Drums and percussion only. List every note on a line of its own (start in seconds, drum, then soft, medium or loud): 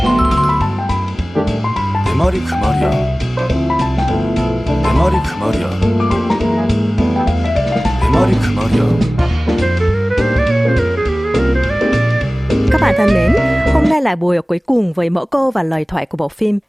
0.03 snare soft
0.21 kick medium
0.31 kick soft
0.31 hi-hat pedal medium
0.31 ride medium
0.49 ride soft
0.60 kick soft
0.60 ride medium
0.89 kick soft
0.89 hi-hat pedal medium
0.89 ride medium
1.08 ride soft
1.19 kick soft
1.19 ride medium
1.47 kick soft
1.47 hi-hat pedal medium
1.47 ride medium
1.76 kick soft
1.76 ride medium
2.05 kick soft
2.05 hi-hat pedal medium
2.05 ride medium
2.23 kick medium
2.23 ride soft
2.34 kick soft
2.34 ride medium
2.63 kick soft
2.63 hi-hat pedal medium
2.63 ride medium
2.92 kick soft
2.92 ride medium
3.20 kick soft
3.20 hi-hat pedal medium
3.20 ride medium
3.39 ride soft
3.50 kick soft
3.50 ride medium
3.79 kick soft
3.79 hi-hat pedal medium
3.79 ride medium
3.98 snare soft
4.08 kick soft
4.08 ride medium
4.36 kick soft
4.36 hi-hat pedal medium
4.36 ride medium
4.66 kick soft
4.66 ride medium
4.84 ride medium
4.95 kick soft
4.95 hi-hat pedal medium
5.24 kick soft
5.24 ride medium
5.53 kick soft
5.53 hi-hat pedal medium
5.53 ride medium
5.71 ride soft
5.82 kick soft
5.82 ride medium
6.11 kick soft
6.11 hi-hat pedal medium
6.11 ride medium
6.30 snare medium
6.30 ride soft
6.40 kick soft
6.40 ride medium
6.69 kick soft
6.69 hi-hat pedal medium
6.69 ride medium
6.98 kick soft
6.98 ride medium
7.27 kick soft
7.27 hi-hat pedal medium
7.27 ride medium
7.45 ride soft
7.56 kick soft
7.56 ride medium
7.66 snare soft
7.76 snare soft
7.85 kick soft
7.85 snare soft
7.85 hi-hat pedal medium
7.85 ride medium
8.03 kick medium
8.03 ride medium
8.13 kick soft
8.13 ride medium
8.32 snare soft
8.43 kick soft
8.43 hi-hat pedal medium
8.43 ride medium
8.61 ride medium
8.72 snare soft
8.90 mid tom medium
9.01 snare medium
9.01 hi-hat pedal medium
9.18 kick medium
9.18 crash medium
9.48 snare medium
9.58 kick soft
9.58 hi-hat pedal medium
9.58 ride medium
9.77 ride medium
9.88 kick soft
10.17 kick soft
10.17 hi-hat pedal medium
10.17 ride medium
10.36 kick soft
10.36 ride medium
10.46 kick soft
10.46 ride medium
10.76 kick soft
10.76 hi-hat pedal medium
10.76 ride medium
11.05 kick soft
11.05 ride medium
11.35 kick soft
11.35 hi-hat pedal medium
11.35 ride medium
11.63 kick soft
11.63 ride medium
11.81 ride medium
11.92 kick soft
11.92 hi-hat pedal medium
11.92 ride medium
12.10 ride soft
12.21 kick soft
12.21 ride medium
12.50 kick soft
12.50 hi-hat pedal medium
12.50 ride medium
12.68 kick medium
12.68 ride medium
12.78 kick soft
12.78 ride medium
13.08 kick soft
13.08 hi-hat pedal medium
13.08 ride medium
13.26 kick soft
13.37 kick soft
13.37 ride medium
13.66 hi-hat pedal medium
13.85 snare medium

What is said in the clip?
내 말이 그 말이야. 내 말이 그 말이야. 내 말이 그 말이야. Các bạn thân mến, hôm nay là buổi cuối cùng với mẫu câu và lời thoại của bộ phim